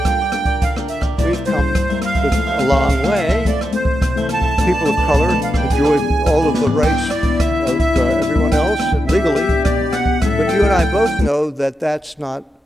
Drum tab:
CC |----------------|----------------|----------------|x---------------|
HH |x-xxx-x-xxx-xxxx|x-x-xxx-xxx-xxx-|x-xxx-x-xxx-xx--|--xxx-xxxxx-xxx-|
SD |r-r--r-r-r--r-r-|r-r--r-r-r--r-r-|r-r--r-r-r--r-o-|r-r-r-r-r-r-r-r-|
FT |----------------|----------------|---------------o|----------------|
BD |o--oo--oo--oo--o|o--oo--oo--oo--o|o--oo--oo--oo---|o--oo--oo--oo--o|

CC |----------------|
HH |x-xxx-x-x-x-x-xx|
SD |r-r-r-r-r-r-r-r-|
FT |----------------|
BD |o--oo--oo--oo--o|